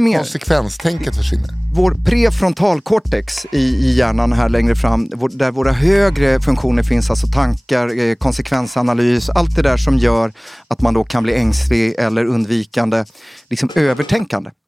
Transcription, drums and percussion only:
0.15 shaker
0.47 kick, shaker
0.80 finger snap, shaker
0.98 kick
1.12 shaker
1.44 kick, shaker
1.77 shaker
1.95 kick
2.09 shaker
2.40 shaker
2.73 shaker
3.05 kick, shaker
3.38 finger snap, shaker
3.56 kick
3.69 shaker
4.02 kick, shaker
4.35 shaker
4.53 kick
4.66 shaker
4.99 shaker
5.30 shaker
5.63 kick, shaker
5.95 finger snap, shaker
6.14 kick
6.27 shaker
6.60 kick, shaker
6.92 shaker
7.11 kick
7.24 shaker
7.57 shaker
7.89 shaker
8.21 kick, shaker
8.53 finger snap, shaker
8.86 shaker
9.18 kick, shaker
9.50 shaker
9.69 kick
9.82 shaker
10.15 shaker
10.46 shaker
10.79 kick, shaker
11.11 finger snap, shaker
11.30 kick
11.44 shaker
11.76 shaker
12.09 shaker
12.40 shaker
12.73 shaker
13.06 shaker
13.37 shaker
13.69 cross-stick, shaker
13.88 cross-stick
14.01 cross-stick, shaker

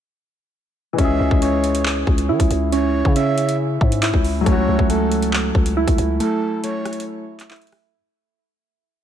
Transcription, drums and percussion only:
0.98 kick, closed hi-hat
1.31 kick
1.42 closed hi-hat
1.64 closed hi-hat
1.75 closed hi-hat
1.86 clap
2.07 kick
2.18 closed hi-hat
2.40 kick, closed hi-hat
2.51 closed hi-hat
2.72 closed hi-hat
3.05 kick
3.16 closed hi-hat
3.38 closed hi-hat
3.49 closed hi-hat
3.81 kick
3.92 closed hi-hat
4.03 clap, closed hi-hat
4.14 kick
4.24 open hi-hat
4.46 kick, closed hi-hat
4.79 kick
4.90 closed hi-hat
5.12 closed hi-hat
5.22 closed hi-hat
5.33 clap
5.55 kick
5.66 closed hi-hat
5.88 kick, closed hi-hat
5.98 closed hi-hat
6.20 closed hi-hat
6.64 closed hi-hat
6.85 cross-stick, closed hi-hat
6.93 closed hi-hat
7.00 closed hi-hat
7.40 clap, closed hi-hat
7.51 clap, closed hi-hat
7.56 closed hi-hat
7.62 closed hi-hat
7.67 closed hi-hat
7.72 cross-stick, open hi-hat

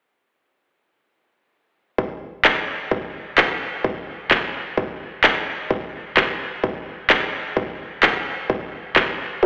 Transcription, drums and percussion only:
1.98 kick
2.45 kick, clap
2.91 kick
3.38 kick, clap
3.84 kick
4.31 kick, clap
4.78 kick
5.24 kick, clap
5.71 kick
6.17 kick, clap
6.64 kick
7.10 kick, clap
7.57 kick
8.03 kick, clap
8.50 kick
8.96 kick, clap
9.43 kick

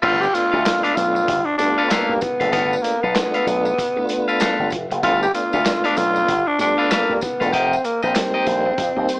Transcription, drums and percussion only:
0.03 kick, crash
0.23 tambourine
0.35 closed hi-hat, tambourine
0.66 snare, clap, closed hi-hat, tambourine
0.84 closed hi-hat
0.97 closed hi-hat, tambourine
1.16 tambourine
1.28 kick, closed hi-hat, tambourine
1.59 closed hi-hat, tambourine
1.90 snare, clap, closed hi-hat, tambourine
2.21 kick, closed hi-hat, tambourine
2.41 closed hi-hat
2.53 kick, closed hi-hat
2.73 tambourine
2.84 closed hi-hat, tambourine
3.15 snare, clap, closed hi-hat, tambourine
3.34 closed hi-hat
3.47 closed hi-hat, tambourine
3.65 tambourine
3.78 kick, closed hi-hat, tambourine
4.09 closed hi-hat, tambourine
4.29 tambourine
4.40 snare, clap, closed hi-hat, tambourine
4.70 kick, closed hi-hat, tambourine
4.91 closed hi-hat
5.03 kick, closed hi-hat
5.23 tambourine
5.35 closed hi-hat, tambourine
5.53 tambourine
5.65 snare, clap, closed hi-hat, tambourine
5.85 closed hi-hat
5.97 closed hi-hat, tambourine
6.16 tambourine
6.28 kick, closed hi-hat, tambourine
6.59 closed hi-hat, tambourine
6.91 snare, clap, closed hi-hat, tambourine
7.21 kick, closed hi-hat, tambourine
7.41 closed hi-hat, tambourine
7.53 kick, closed hi-hat
7.73 tambourine
7.84 closed hi-hat, tambourine
8.02 tambourine
8.15 snare, clap, closed hi-hat, tambourine
8.47 closed hi-hat, tambourine
8.78 kick, closed hi-hat, tambourine
9.09 closed hi-hat, tambourine

